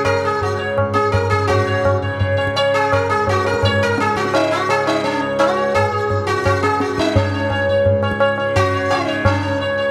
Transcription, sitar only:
\new Staff \with { instrumentName = "Sitar" } { \time 4/4 \tempo 4 = 170 << { r4. des''8 r2 | r8 des''8 r8 des''8 des''8 des''8 des''8 aes'8 | bes'8 aes'8 ges'8 bes'8 des''8 bes'8 aes'8 ges'8 | ees'8 ges'8 aes'8 ees'8 des'8 des''8 r8 des''8 |
r8 des''8 r2. | r8 des''8 des''8 des''8 r8 des''8 des''8 des''8 | r8 des''8 r8 des''8 r8 des''8 des''8 des''8 | } \\ { bes'8 aes'8 ges'8 r4 aes'8 bes'8 aes'8 | ges'4. r2 r8 | r1 | r2. ges'4 |
aes'4. ges'8 ges'8 aes'8 ges'8 ees'8 | des'4. r2 r8 | ges'4 ees'4 des'4 r4 | } >> }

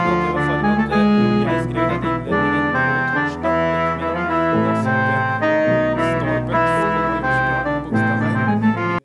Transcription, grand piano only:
\new Staff \with { instrumentName = "Grand piano" } { \clef bass \time 4/4 \key a \minor \tempo 4 = 107 <d, d f a f'>2 <b,, b, d f b f'>2 | <e, e gis gis'>1 | <a,, a, e a c' a'>2 <b,, b, dis a b fis'>2 | <e gis gis'>2 <a,, a, c a b e'>2 | }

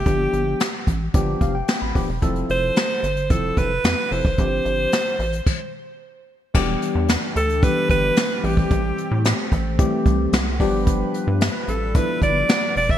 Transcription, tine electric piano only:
\new Staff \with { instrumentName = "Tine electric piano" } { \time 4/4 \key g \mixolydian \tempo 4 = 111 << { r2 r8 f''16 g''16 g''16 b''8. | r1 | r1 | r1 |
r1 | r1 | } \\ { <f b d' g'>4 r4 <f b d' g'>8. r8. <f b d' g'>16 r16 | <f c' e' a'>4 r4 <f c' e' a'>8. r8. <f c' e' a'>16 r16 | <f c' d' g'>4 r2. | <e g b d' g'>4 r4 <e g b d' g'>4 r8 <e g a c' g'>8~ |
<e g a c' g'>4 r4 <e g a c' g'>4 r8 <f g b d' g'>8~ | <f g b d' g'>4 r4 <f g b d' e'>4 r4 | } >> }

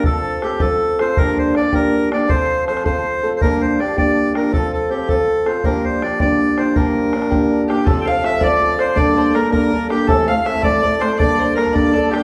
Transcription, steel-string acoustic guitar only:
\new Staff \with { instrumentName = "Steel-string acoustic guitar" } { \time 6/8 \key g \dorian \tempo 4. = 108 <f c' f' a'>4 <f c' f' a'>8 <f c' f' a'>4 <c' f' a'>8 | <g, d f bes d' g'>4 <f bes d' g'>8 <g, d f bes d' g'>4 <f bes d' g'>8 | <f c' f' a'>4 <f c' f' a'>8 <f c' f' a'>4 <c' f' a'>8 | <g, d f bes d' g'>4 <f bes d' g'>8 <g, d f bes d' g'>4 <f bes d' g'>8 |
<f c' f' a'>4 <f c' f' a'>8 <f c' f' a'>4 <c' f' a'>8 | <g, d f bes d' g'>4 <f bes d' g'>8 <g, d f bes d' g'>4 <f bes d' g'>8 | <g, d f bes d' g'>4 <f bes d' g'>8 <g, d f bes d' g'>4 <f bes d' g'>8 | <f c' f' a'>8 <c' f' a'>8 <f c' f' a'>8 <f c' f' a'>8 <f c' f' a'>8 <c' f' a'>8 |
<g, d g bes d' a'>8 <g bes d' a'>8 <g bes d' a'>8 <g, d g bes d' a'>8 <g bes d' a'>8 <g bes d' a'>8 | <a, e a c' e' a'>8 <a c' e' a'>8 <a c' e' a'>8 <a, e a c' e' a'>8 <a c' e' a'>8 <a c' e' a'>8 | <g, d g bes d' a'>8 <g bes d' a'>8 <g bes d' a'>8 <g, d g bes d' a'>8 <g bes d' a'>8 <g bes d' a'>8 | }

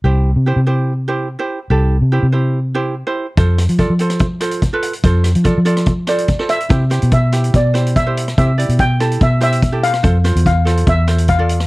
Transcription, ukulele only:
\new Staff \with { instrumentName = "Ukulele" } { \time 4/4 \key c \major \tempo 4 = 144 <e' g' c''>8 r8 <e' g' c''>16 r16 <e' g' c''>8 r8 <e' g' c''>8 r16 <e' g' c''>8 r16 | <e' g' a'>8 r8 <e' g' c''>16 r16 <e' g' c''>8 r8 <e' g' c''>8 r16 <e' g' c''>8 r16 | <f' a' c''>8 r8 <f' a' d''>16 r16 <f' a' c''>8 r8 <f' a' c''>8 r16 <f' a' b'>8 r16 | <f' a' c''>8 r8 <f' a' d''>16 r16 <f' a' d''>8 r8 <f' a' c''>8 r16 <f' a' c''>8 r16 |
<e' g' c''>16 r16 <e' g' c''>8 r8 <e' g' c''>8 r8 <e' g' c''>8 r16 <e' g' c''>8 r16 | <e' g' c''>16 r16 <e' g' d''>8 r8 <e' g' a'>8 r8 <e' g' c''>8 r16 <e' g' a'>8 r16 | <f' a' c''>16 r16 <f' a' c''>8 r8 <f' a' c''>8 r8 <f' a' c''>8 r16 <f' a' d''>8 r16 | }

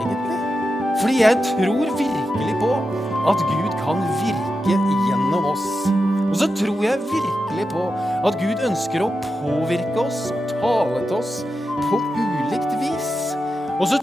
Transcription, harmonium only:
<<
  \new Staff \with { instrumentName = "Harmonium" } { \time 3/4 \key a \dorian \tempo 4 = 78 d'2.~ | d'2.~ | d'2. | c'2. |
d'2.~ | d'2. | }
  \new Staff \with { instrumentName = "Harmonium" } { \clef bass \time 3/4 \key a \dorian <b, g a'>2. | <a, fis c''>2. | <g b'>2. | <g a'>2. |
<a b'>2. | <fis a'>2. | }
>>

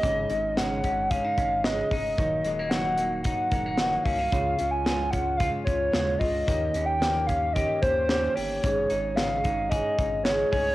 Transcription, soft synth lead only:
\new Staff \with { instrumentName = "Soft synth lead" } { \time 4/4 \key ees \dorian \tempo 4 = 112 ees''4 ges''4 f''4 ees''8 ees''8~ | ees''4 ges''4 ges''4. f''8~ | f''8. aes''8. ges''8 f''8 des''4 ees''8~ | ees''8. g''8. f''8 ees''8 c''4 des''8~ |
des''4 f''4 ees''4 des''8 des''8 | }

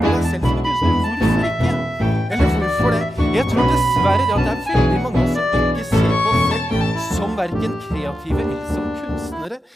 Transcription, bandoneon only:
\new Staff \with { instrumentName = "Bandoneon" } { \time 3/4 \key a \mixolydian \tempo 4 = 152 gis''8 a''8 b''8 b''4 a''8~ | a''8 e''4. g''8. fis''16~ | fis''8 d''4 e''8 cis'''4 | b''2 a''8. gis''16~ |
gis''8 fis''8 e''8 d''4 cis''8~ | cis''2 r8 e'8 | \key d \minor f'4 g'4 f'4 | d'2~ d'8 e'8 | }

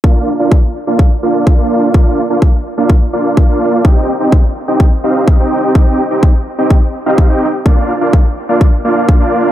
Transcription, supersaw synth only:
\new Staff \with { instrumentName = "Supersaw synth" } { \time 4/4 \key bes \major \tempo 4 = 126 <bes d' f' d'' f''>8 r16 <bes d' f' d'' f''>16 r8. <bes d' f' d'' f''>16 r8 <bes d' f' d'' f''>8. <bes d' f' d'' f''>8. | <bes d' f' d'' f''>8 r16 <bes d' f' d'' f''>16 r8. <bes d' f' d'' f''>16 r8 <bes d' f' d'' f''>8. <bes d' f' d'' f''>8. | <c' ees' g' ees'' g''>8 r16 <c' ees' g' ees'' g''>16 r8. <c' ees' g' ees'' g''>16 r8 <c' ees' g' ees'' f''>8. <c' ees' g' ees'' g''>8. | <c' ees' ees''>8 r16 <c' ees' g' ees'' g''>16 r8. <c' ees' g' ees'' g''>16 r8. <c' ees' g' ees'' f''>8 <c' ees' g' ees'' g''>16 r8 |
<bes d' f' d'' f''>8 r16 <bes d' f' d'' f''>16 r8. <bes d' f' d'' f''>16 r8 <bes d' f' d'' f''>8. <bes d' f' d'' f''>8. | }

